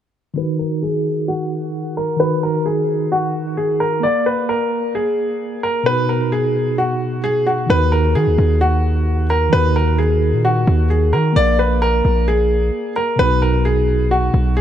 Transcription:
0.34 tine electric piano D#3 D#4, grand piano B4
0.38 tine electric piano F#4 A#4
0.59 grand piano A#4
0.83 grand piano G#4
1.28 grand piano F#4
1.97 grand piano A#4
2.17 tine electric piano D#3 D#4, grand piano B4
2.21 tine electric piano F#4 A#4
2.43 grand piano A#4
2.66 grand piano G#4
3.12 grand piano F#4
3.57 grand piano G#4
3.80 grand piano A#4
4.00 tine electric piano A#3 A#4, grand piano D5
4.05 tine electric piano D5 F5
4.26 grand piano B4
4.49 grand piano A#4
4.95 grand piano G#4
5.63 grand piano A#4
5.83 tine electric piano B2 B3, grand piano B4
5.88 tine electric piano D#4 F#4
6.09 grand piano A#4
6.32 grand piano G#4
6.78 grand piano F#4
7.24 grand piano G#4
7.47 grand piano F#4
7.66 808-style bass D#2, tine electric piano D#3 D#4, grand piano B4
7.71 tine electric piano F#4 A#4
7.92 grand piano A#4
8.15 808-style bass D#3, grand piano G#4
8.27 808-style bass D#2
8.38 808-style bass D#2
8.61 grand piano F#4
9.30 grand piano A#4
9.50 808-style bass D#2, tine electric piano D#3 D#4, grand piano B4
9.54 tine electric piano F#4 A#4
9.76 grand piano A#4
9.98 grand piano G#4
10.33 808-style bass A#2
10.45 grand piano F#4
10.67 808-style bass D#2
10.90 grand piano G#4
11.13 808-style bass D#3, grand piano A#4
11.33 808-style bass A#1, tine electric piano A#3 A#4, grand piano D5
11.37 tine electric piano D5 F5
11.59 grand piano B4
11.82 grand piano A#4
12.05 808-style bass A#1
12.28 grand piano G#4
12.96 grand piano A#4
13.16 808-style bass B1, tine electric piano B2 B3, grand piano B4
13.21 tine electric piano D#4 F#4
13.42 grand piano A#4
13.65 grand piano G#4
14.11 grand piano F#4
14.34 808-style bass B1
14.57 grand piano G#4

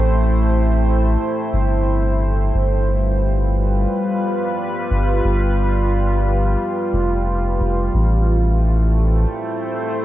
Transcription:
Already playing: sub bass A1, ambient pad A3 E4 C5 G5
1.53 sub bass G1
2.54 sub bass G1, ambient pad G3
2.61 ambient pad F4
2.69 ambient pad B4
4.90 sub bass G1
5.24 sub bass G1
6.93 sub bass F1
7.60 sub bass F1
7.94 sub bass A1, ambient pad A3
8.14 ambient pad E4
8.56 ambient pad G5
8.67 ambient pad C5

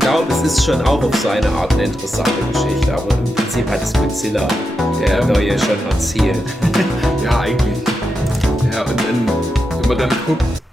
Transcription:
0.02 fm electric piano C#4 E4 F#4 A4, snare, clap
0.17 muted clean electric guitar stroke, closed hi-hat
0.30 analog synth bass E2, clean electric guitar B3 E4 G#4 C#5, fm electric piano C#4 F#4 G#4 B4, closed hi-hat
0.45 clean electric guitar B3 E4 G#4 C#5, closed hi-hat
0.58 muted clean electric guitar stroke, kick, closed hi-hat
0.73 analog synth bass E2, muted clean electric guitar stroke, closed hi-hat
0.86 clean electric guitar B3 E4 G#4 C#5, kick, closed hi-hat
1.01 analog synth bass C#2, clean electric guitar B3 E4 G#4 D#5, closed hi-hat
1.13 muted clean electric guitar stroke, snare, clap
1.29 clean electric guitar B3 E4 G#4 C#5, closed hi-hat
1.42 analog synth bass E1, clean electric guitar B3 E4 G#4 C#5, kick, open hi-hat
1.57 muted clean electric guitar stroke, closed hi-hat
1.70 analog synth bass A1, clean electric guitar B3 F#4 A4 C#5, fm electric piano C#4 E4 F#4 B4, kick, closed hi-hat
1.85 muted clean electric guitar stroke, closed hi-hat
1.99 muted clean electric guitar stroke, closed hi-hat
2.13 analog synth bass A1, clean electric guitar B3 F#4 A4 C#5, closed hi-hat
2.26 fm electric piano C#4 E4 F#4 B4, muted clean electric guitar stroke, snare, clap
2.41 analog synth bass B1, muted clean electric guitar stroke, closed hi-hat
2.54 analog synth bass C#2, fm electric piano D#4 E4 F#4 B4, clean electric guitar E4 F#4 B4 E5, closed hi-hat
2.69 clean electric guitar E4 F#4 B4 D#5, closed hi-hat
2.82 muted clean electric guitar stroke, kick, closed hi-hat
2.97 muted clean electric guitar stroke, closed hi-hat
3.10 analog synth bass B1, kick, closed hi-hat
3.26 muted clean electric guitar stroke, closed hi-hat
3.38 muted clean electric guitar stroke, snare, clap
3.54 analog synth bass G#1, clean electric guitar E4 F#4 B4 D#5, closed hi-hat
3.67 analog synth bass G#1, clean electric guitar E4 F#4 B4 E5, open hi-hat
3.82 analog synth bass A1, muted clean electric guitar stroke, closed hi-hat
3.94 analog synth bass D2, clean electric guitar A3 D4 F#4 C#5, fm electric piano C#4 E4 F#4 A4, kick, closed hi-hat
4.09 muted clean electric guitar stroke, closed hi-hat
4.23 muted clean electric guitar stroke, closed hi-hat
4.37 analog synth bass C#2, clean electric guitar A3 D4 F#4 D5, closed hi-hat
4.50 fm electric piano C#4 E4 F#4 A4, snare, clap
4.66 muted clean electric guitar stroke, closed hi-hat
4.78 analog synth bass E2, clean electric guitar B3 E4 G#4 C#5, fm electric piano C#4 F#4 G#4 B4, closed hi-hat
4.93 clean electric guitar B3 E4 G#4 C#5, closed hi-hat
5.07 muted clean electric guitar stroke, kick, closed hi-hat
5.22 analog synth bass E2, muted clean electric guitar stroke, closed hi-hat
5.35 clean electric guitar B3 E4 G#4 C#5, kick, closed hi-hat
5.50 analog synth bass C#2, clean electric guitar B3 E4 G#4 D#5, closed hi-hat
5.62 muted clean electric guitar stroke, snare, clap
5.78 clean electric guitar B3 E4 G#4 C#5, closed hi-hat
5.91 analog synth bass E1, clean electric guitar B3 E4 G#4 C#5, kick, open hi-hat
6.06 muted clean electric guitar stroke, closed hi-hat
6.19 analog synth bass A1, clean electric guitar B3 E4 F#4 C#5, fm electric piano C#4 E4 F#4 B4, kick, closed hi-hat
6.34 muted clean electric guitar stroke, closed hi-hat
6.47 muted clean electric guitar stroke, closed hi-hat
6.62 analog synth bass A1, clean electric guitar B3 E4 F#4 C#5, closed hi-hat
6.74 fm electric piano C#4 E4 F#4 B4, snare, clap
6.90 analog synth bass B1, muted clean electric guitar stroke, closed hi-hat
7.02 analog synth bass C#2, fm electric piano D#4 E4 F#4 B4, clean electric guitar E4 F#4 B4 E5, kick, closed hi-hat
7.18 clean electric guitar E4 F#4 B4 D#5, closed hi-hat
7.31 muted clean electric guitar stroke, kick, closed hi-hat
7.46 clean electric guitar E4 F#4 B4 D#5, closed hi-hat
7.59 analog synth bass B1, clean electric guitar E4 F#4 B4 D#5, kick, closed hi-hat
7.74 muted clean electric guitar stroke, closed hi-hat
7.87 muted clean electric guitar stroke, snare, clap
8.02 analog synth bass G#1, clean electric guitar E4 F#4 B4 D#5, closed hi-hat
8.15 analog synth bass G#1, clean electric guitar E4 F#4 B4 E5, closed hi-hat
8.30 analog synth bass A1, muted clean electric guitar stroke, closed hi-hat
8.43 analog synth bass D2, clean electric guitar A3 D4 F#4 C#5, fm electric piano C#4 E4 F#4 A4, kick, closed hi-hat
8.58 muted clean electric guitar stroke, closed hi-hat
8.71 muted clean electric guitar stroke, closed hi-hat
8.86 analog synth bass C#2, clean electric guitar A3 D4 F#4 D5, closed hi-hat
8.99 fm electric piano C#4 E4 F#4 A4, snare, clap
9.14 muted clean electric guitar stroke, closed hi-hat
9.27 analog synth bass E2, clean electric guitar B3 E4 G#4 C#5, fm electric piano C#4 F#4 G#4 B4, closed hi-hat
9.42 clean electric guitar B3 E4 G#4 C#5, closed hi-hat
9.56 muted clean electric guitar stroke, kick, closed hi-hat
9.70 analog synth bass E2, muted clean electric guitar stroke, closed hi-hat
9.83 clean electric guitar B3 E4 G#4 C#5, kick, closed hi-hat
9.98 analog synth bass C#2, clean electric guitar B3 E4 G#4 D#5, closed hi-hat
10.11 snare, clap
10.26 clean electric guitar B3 E4 G#4 C#5, closed hi-hat
10.40 analog synth bass E1, clean electric guitar B3 E4 G#4 C#5, kick, open hi-hat
10.55 muted clean electric guitar stroke, closed hi-hat

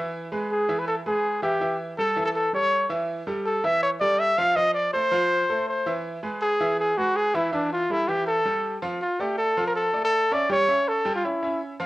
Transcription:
Already playing: grand piano E3 E4 E5
0.32 grand piano G#3 G#4 B4
0.52 trumpet G#4
0.69 grand piano E3 E4 E5
0.79 trumpet B4
0.88 trumpet A4
1.06 grand piano G#3 G#4 B4, trumpet G#4
1.42 grand piano E3 E4 E5, trumpet G4
1.61 grand piano E3 E4 E5
1.98 grand piano G3 G4 A4, trumpet A4
2.16 grand piano E3 E4 E5
2.25 trumpet A4
2.35 trumpet A4
2.53 grand piano G3 G4 A4, trumpet C#5
2.89 grand piano E3 E4 E5
3.27 grand piano G3 G4 A4
3.46 trumpet A4
3.64 grand piano E3 E4 E5, trumpet E5
3.83 trumpet C#5
4.00 grand piano G3 G4 A4, trumpet D5
4.19 trumpet E5
4.38 grand piano F3 F4 F5, trumpet F5
4.56 grand piano F3 F4 F5, trumpet D#5
4.74 trumpet D5
4.93 grand piano A3 A4 C5, trumpet C5
5.11 grand piano F3 F4 F5
5.50 grand piano A3 A4 C5
5.68 trumpet C5
5.86 grand piano E3 E4 E5
6.23 grand piano G#3 G#4 B4
6.42 trumpet G#4
6.60 grand piano E3 E4 E5
6.80 trumpet G#4
6.98 grand piano G#3 G#4 B4, trumpet F#4
7.17 trumpet G#4
7.34 grand piano E3 E4 E5, trumpet E4
7.52 grand piano E3 E4 E5, trumpet D4
7.73 trumpet F4
7.90 grand piano G3 G4 A4, trumpet E4
8.08 grand piano E3 E4 E5, trumpet G4
8.27 trumpet A4
8.46 grand piano G3 G4 A4
8.82 grand piano F3 F4 F5
9.01 trumpet F4
9.20 grand piano A3 A4 D5, trumpet G4
9.38 trumpet A4
9.57 grand piano F3 F4 F5
9.67 trumpet A#4
9.75 trumpet A4
9.93 grand piano A3 A4 D5
10.04 trumpet A4
10.31 grand piano C#4 C#5 E5, trumpet D5
10.49 grand piano G3 G4 G5, trumpet C#5
10.68 grand piano C#4 C#5 E5
10.88 trumpet A4
11.05 grand piano G3 G4 G5
11.16 trumpet F4
11.24 grand piano C#4 C#5 E5, trumpet E4
11.43 grand piano C#4 C#5 E5
11.80 grand piano F3 F4 F5

